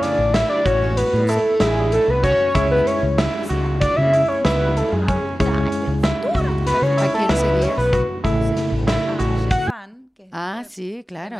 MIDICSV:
0, 0, Header, 1, 6, 480
1, 0, Start_track
1, 0, Tempo, 632911
1, 1935, Time_signature, 9, 3, 24, 8
1, 7360, End_track
2, 0, Start_track
2, 0, Title_t, "Analog synth lead"
2, 0, Program_c, 0, 81
2, 13, Note_on_c, 0, 74, 98
2, 252, Note_on_c, 0, 76, 99
2, 264, Note_off_c, 0, 74, 0
2, 368, Note_off_c, 0, 76, 0
2, 373, Note_on_c, 0, 74, 92
2, 492, Note_on_c, 0, 73, 108
2, 503, Note_off_c, 0, 74, 0
2, 733, Note_on_c, 0, 71, 90
2, 744, Note_off_c, 0, 73, 0
2, 977, Note_on_c, 0, 69, 80
2, 988, Note_off_c, 0, 71, 0
2, 1225, Note_on_c, 0, 68, 80
2, 1236, Note_off_c, 0, 69, 0
2, 1456, Note_off_c, 0, 68, 0
2, 1461, Note_on_c, 0, 69, 83
2, 1591, Note_on_c, 0, 71, 79
2, 1603, Note_off_c, 0, 69, 0
2, 1693, Note_off_c, 0, 71, 0
2, 1698, Note_on_c, 0, 73, 87
2, 2032, Note_off_c, 0, 73, 0
2, 2058, Note_on_c, 0, 71, 84
2, 2174, Note_on_c, 0, 73, 74
2, 2186, Note_off_c, 0, 71, 0
2, 2415, Note_off_c, 0, 73, 0
2, 2885, Note_on_c, 0, 74, 100
2, 3005, Note_on_c, 0, 76, 109
2, 3017, Note_off_c, 0, 74, 0
2, 3246, Note_on_c, 0, 73, 93
2, 3257, Note_off_c, 0, 76, 0
2, 3367, Note_on_c, 0, 71, 94
2, 3379, Note_off_c, 0, 73, 0
2, 3615, Note_on_c, 0, 69, 77
2, 3627, Note_off_c, 0, 71, 0
2, 3734, Note_on_c, 0, 68, 61
2, 3746, Note_off_c, 0, 69, 0
2, 3975, Note_off_c, 0, 68, 0
2, 5054, Note_on_c, 0, 71, 93
2, 5178, Note_on_c, 0, 73, 101
2, 5189, Note_off_c, 0, 71, 0
2, 5414, Note_off_c, 0, 73, 0
2, 5419, Note_on_c, 0, 69, 85
2, 5532, Note_on_c, 0, 71, 99
2, 5544, Note_off_c, 0, 69, 0
2, 5783, Note_on_c, 0, 73, 85
2, 5794, Note_off_c, 0, 71, 0
2, 5892, Note_off_c, 0, 73, 0
2, 5897, Note_on_c, 0, 71, 69
2, 6120, Note_off_c, 0, 71, 0
2, 7210, Note_on_c, 0, 78, 90
2, 7332, Note_on_c, 0, 80, 96
2, 7344, Note_off_c, 0, 78, 0
2, 7360, Note_off_c, 0, 80, 0
2, 7360, End_track
3, 0, Start_track
3, 0, Title_t, "Grand piano"
3, 0, Program_c, 1, 0
3, 0, Note_on_c, 1, 49, 79
3, 130, Note_off_c, 1, 49, 0
3, 258, Note_on_c, 1, 64, 73
3, 434, Note_off_c, 1, 64, 0
3, 495, Note_on_c, 1, 66, 78
3, 850, Note_off_c, 1, 66, 0
3, 976, Note_on_c, 1, 64, 70
3, 1153, Note_off_c, 1, 64, 0
3, 1215, Note_on_c, 1, 64, 79
3, 1570, Note_off_c, 1, 64, 0
3, 1691, Note_on_c, 1, 66, 78
3, 1870, Note_off_c, 1, 66, 0
3, 1932, Note_on_c, 1, 64, 92
3, 2288, Note_off_c, 1, 64, 0
3, 2412, Note_on_c, 1, 64, 84
3, 2591, Note_off_c, 1, 64, 0
3, 2650, Note_on_c, 1, 66, 72
3, 3007, Note_off_c, 1, 66, 0
3, 3131, Note_on_c, 1, 64, 61
3, 3310, Note_off_c, 1, 64, 0
3, 3372, Note_on_c, 1, 64, 85
3, 3728, Note_off_c, 1, 64, 0
3, 3853, Note_on_c, 1, 61, 71
3, 4031, Note_off_c, 1, 61, 0
3, 4097, Note_on_c, 1, 61, 82
3, 4451, Note_off_c, 1, 61, 0
3, 4575, Note_on_c, 1, 64, 73
3, 4752, Note_off_c, 1, 64, 0
3, 4812, Note_on_c, 1, 66, 73
3, 5168, Note_off_c, 1, 66, 0
3, 5291, Note_on_c, 1, 64, 72
3, 5470, Note_off_c, 1, 64, 0
3, 5531, Note_on_c, 1, 64, 77
3, 5887, Note_off_c, 1, 64, 0
3, 6012, Note_on_c, 1, 66, 70
3, 6191, Note_off_c, 1, 66, 0
3, 6247, Note_on_c, 1, 64, 74
3, 6605, Note_off_c, 1, 64, 0
3, 6728, Note_on_c, 1, 64, 68
3, 6908, Note_off_c, 1, 64, 0
3, 6968, Note_on_c, 1, 66, 67
3, 7326, Note_off_c, 1, 66, 0
3, 7360, End_track
4, 0, Start_track
4, 0, Title_t, "Tine electric piano"
4, 0, Program_c, 2, 4
4, 0, Note_on_c, 2, 57, 52
4, 0, Note_on_c, 2, 64, 57
4, 1905, Note_off_c, 2, 57, 0
4, 1907, Note_off_c, 2, 64, 0
4, 1935, Note_on_c, 2, 56, 59
4, 1935, Note_on_c, 2, 64, 56
4, 1936, Note_on_c, 2, 61, 58
4, 1940, Note_on_c, 2, 68, 67
4, 4065, Note_off_c, 2, 56, 0
4, 4065, Note_off_c, 2, 61, 0
4, 4065, Note_off_c, 2, 64, 0
4, 4068, Note_off_c, 2, 68, 0
4, 4093, Note_on_c, 2, 56, 68
4, 4093, Note_on_c, 2, 64, 66
4, 4094, Note_on_c, 2, 61, 60
4, 4095, Note_on_c, 2, 68, 75
4, 6224, Note_off_c, 2, 56, 0
4, 6224, Note_off_c, 2, 64, 0
4, 6225, Note_off_c, 2, 61, 0
4, 6225, Note_off_c, 2, 68, 0
4, 6249, Note_on_c, 2, 57, 68
4, 6250, Note_on_c, 2, 64, 66
4, 6251, Note_on_c, 2, 49, 65
4, 6255, Note_on_c, 2, 69, 79
4, 7360, Note_off_c, 2, 49, 0
4, 7360, Note_off_c, 2, 57, 0
4, 7360, Note_off_c, 2, 64, 0
4, 7360, Note_off_c, 2, 69, 0
4, 7360, End_track
5, 0, Start_track
5, 0, Title_t, "Fretless electric bass"
5, 0, Program_c, 3, 35
5, 139, Note_on_c, 3, 33, 74
5, 321, Note_off_c, 3, 33, 0
5, 498, Note_on_c, 3, 33, 80
5, 773, Note_off_c, 3, 33, 0
5, 858, Note_on_c, 3, 45, 88
5, 1041, Note_off_c, 3, 45, 0
5, 1217, Note_on_c, 3, 33, 82
5, 1492, Note_off_c, 3, 33, 0
5, 1577, Note_on_c, 3, 36, 78
5, 1760, Note_off_c, 3, 36, 0
5, 1938, Note_on_c, 3, 37, 88
5, 2121, Note_off_c, 3, 37, 0
5, 2296, Note_on_c, 3, 37, 89
5, 2480, Note_off_c, 3, 37, 0
5, 2657, Note_on_c, 3, 37, 81
5, 2933, Note_off_c, 3, 37, 0
5, 3018, Note_on_c, 3, 49, 85
5, 3201, Note_off_c, 3, 49, 0
5, 3375, Note_on_c, 3, 37, 87
5, 3651, Note_off_c, 3, 37, 0
5, 3735, Note_on_c, 3, 42, 79
5, 3919, Note_off_c, 3, 42, 0
5, 4098, Note_on_c, 3, 37, 91
5, 4281, Note_off_c, 3, 37, 0
5, 4453, Note_on_c, 3, 37, 89
5, 4638, Note_off_c, 3, 37, 0
5, 4817, Note_on_c, 3, 37, 80
5, 5092, Note_off_c, 3, 37, 0
5, 5171, Note_on_c, 3, 49, 82
5, 5357, Note_off_c, 3, 49, 0
5, 5533, Note_on_c, 3, 37, 78
5, 5810, Note_off_c, 3, 37, 0
5, 5897, Note_on_c, 3, 35, 85
5, 6081, Note_off_c, 3, 35, 0
5, 6255, Note_on_c, 3, 33, 85
5, 6439, Note_off_c, 3, 33, 0
5, 6612, Note_on_c, 3, 33, 82
5, 6798, Note_off_c, 3, 33, 0
5, 6976, Note_on_c, 3, 33, 84
5, 7252, Note_off_c, 3, 33, 0
5, 7360, End_track
6, 0, Start_track
6, 0, Title_t, "Drums"
6, 19, Note_on_c, 9, 38, 25
6, 19, Note_on_c, 9, 42, 58
6, 95, Note_off_c, 9, 38, 0
6, 95, Note_off_c, 9, 42, 0
6, 259, Note_on_c, 9, 38, 94
6, 259, Note_on_c, 9, 42, 76
6, 335, Note_off_c, 9, 38, 0
6, 335, Note_off_c, 9, 42, 0
6, 497, Note_on_c, 9, 36, 67
6, 498, Note_on_c, 9, 42, 60
6, 573, Note_off_c, 9, 36, 0
6, 574, Note_off_c, 9, 42, 0
6, 737, Note_on_c, 9, 42, 78
6, 812, Note_off_c, 9, 42, 0
6, 975, Note_on_c, 9, 42, 58
6, 1051, Note_off_c, 9, 42, 0
6, 1213, Note_on_c, 9, 38, 93
6, 1213, Note_on_c, 9, 42, 80
6, 1289, Note_off_c, 9, 38, 0
6, 1289, Note_off_c, 9, 42, 0
6, 1456, Note_on_c, 9, 42, 61
6, 1532, Note_off_c, 9, 42, 0
6, 1696, Note_on_c, 9, 36, 63
6, 1697, Note_on_c, 9, 42, 58
6, 1772, Note_off_c, 9, 36, 0
6, 1773, Note_off_c, 9, 42, 0
6, 1936, Note_on_c, 9, 36, 96
6, 1936, Note_on_c, 9, 42, 76
6, 2012, Note_off_c, 9, 36, 0
6, 2012, Note_off_c, 9, 42, 0
6, 2177, Note_on_c, 9, 42, 48
6, 2253, Note_off_c, 9, 42, 0
6, 2415, Note_on_c, 9, 38, 105
6, 2415, Note_on_c, 9, 42, 73
6, 2491, Note_off_c, 9, 38, 0
6, 2491, Note_off_c, 9, 42, 0
6, 2654, Note_on_c, 9, 42, 50
6, 2730, Note_off_c, 9, 42, 0
6, 2893, Note_on_c, 9, 38, 28
6, 2893, Note_on_c, 9, 42, 70
6, 2894, Note_on_c, 9, 36, 89
6, 2968, Note_off_c, 9, 38, 0
6, 2968, Note_off_c, 9, 42, 0
6, 2970, Note_off_c, 9, 36, 0
6, 3136, Note_on_c, 9, 42, 50
6, 3211, Note_off_c, 9, 42, 0
6, 3373, Note_on_c, 9, 38, 98
6, 3373, Note_on_c, 9, 42, 76
6, 3449, Note_off_c, 9, 38, 0
6, 3449, Note_off_c, 9, 42, 0
6, 3615, Note_on_c, 9, 42, 56
6, 3691, Note_off_c, 9, 42, 0
6, 3856, Note_on_c, 9, 36, 80
6, 3859, Note_on_c, 9, 42, 55
6, 3932, Note_off_c, 9, 36, 0
6, 3934, Note_off_c, 9, 42, 0
6, 4096, Note_on_c, 9, 36, 94
6, 4099, Note_on_c, 9, 42, 69
6, 4172, Note_off_c, 9, 36, 0
6, 4174, Note_off_c, 9, 42, 0
6, 4336, Note_on_c, 9, 42, 51
6, 4412, Note_off_c, 9, 42, 0
6, 4577, Note_on_c, 9, 38, 96
6, 4577, Note_on_c, 9, 42, 70
6, 4653, Note_off_c, 9, 38, 0
6, 4653, Note_off_c, 9, 42, 0
6, 4815, Note_on_c, 9, 36, 70
6, 4815, Note_on_c, 9, 42, 64
6, 4891, Note_off_c, 9, 36, 0
6, 4891, Note_off_c, 9, 42, 0
6, 5056, Note_on_c, 9, 38, 31
6, 5056, Note_on_c, 9, 42, 79
6, 5132, Note_off_c, 9, 38, 0
6, 5132, Note_off_c, 9, 42, 0
6, 5295, Note_on_c, 9, 42, 59
6, 5371, Note_off_c, 9, 42, 0
6, 5532, Note_on_c, 9, 38, 103
6, 5532, Note_on_c, 9, 42, 74
6, 5608, Note_off_c, 9, 38, 0
6, 5608, Note_off_c, 9, 42, 0
6, 5776, Note_on_c, 9, 42, 58
6, 5852, Note_off_c, 9, 42, 0
6, 6014, Note_on_c, 9, 36, 69
6, 6016, Note_on_c, 9, 42, 56
6, 6090, Note_off_c, 9, 36, 0
6, 6092, Note_off_c, 9, 42, 0
6, 6253, Note_on_c, 9, 36, 97
6, 6253, Note_on_c, 9, 42, 74
6, 6328, Note_off_c, 9, 42, 0
6, 6329, Note_off_c, 9, 36, 0
6, 6496, Note_on_c, 9, 38, 31
6, 6496, Note_on_c, 9, 42, 48
6, 6572, Note_off_c, 9, 38, 0
6, 6572, Note_off_c, 9, 42, 0
6, 6732, Note_on_c, 9, 38, 90
6, 6732, Note_on_c, 9, 42, 71
6, 6807, Note_off_c, 9, 38, 0
6, 6807, Note_off_c, 9, 42, 0
6, 6972, Note_on_c, 9, 42, 49
6, 7048, Note_off_c, 9, 42, 0
6, 7210, Note_on_c, 9, 42, 78
6, 7212, Note_on_c, 9, 36, 89
6, 7286, Note_off_c, 9, 42, 0
6, 7288, Note_off_c, 9, 36, 0
6, 7360, End_track
0, 0, End_of_file